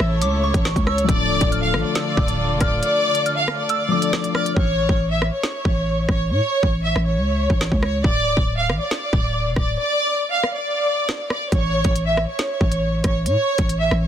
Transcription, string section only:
0.00 1.05 C#3 medium
0.00 1.05 A3 medium
0.00 1.05 E4 medium
0.00 1.05 A4 medium
1.09 4.53 D3 medium
1.09 4.53 A3 medium
1.09 4.53 F4 medium
1.09 4.53 A4 medium

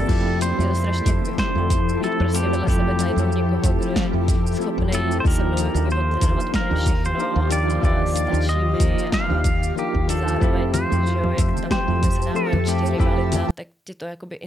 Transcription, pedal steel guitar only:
0.00 0.42 A4 loud
0.42 1.38 C5 loud
1.39 2.03 C5 loud
2.04 2.36 A4 medium
2.35 2.67 G4 medium
2.68 4.57 G4 medium
4.95 5.20 A4 medium
5.20 5.26 C5 medium
5.27 5.91 A#4 loud
5.92 6.51 C5 loud
6.56 7.06 A#4 loud
7.06 7.52 C5 loud
7.52 7.82 D5 medium
7.85 8.49 D5 loud
8.49 9.09 D#5 loud
9.14 9.74 F5 loud
9.79 10.11 G4 medium
10.10 10.73 A4 loud
10.74 11.71 C5 medium
11.72 12.32 C5 loud
12.36 12.69 A4 medium
12.69 12.99 G4 medium
13.00 13.51 G4 medium

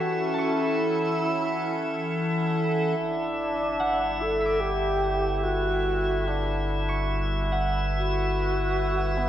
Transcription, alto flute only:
0.00 0.55 F#4 medium
0.56 2.14 E4 medium
3.01 4.23 D4 medium
4.21 4.62 A4 medium
4.60 5.45 G4 loud
5.43 6.29 F#4 loud
6.28 7.10 D4 medium
7.98 9.19 F#4 loud
9.17 9.29 B3 medium

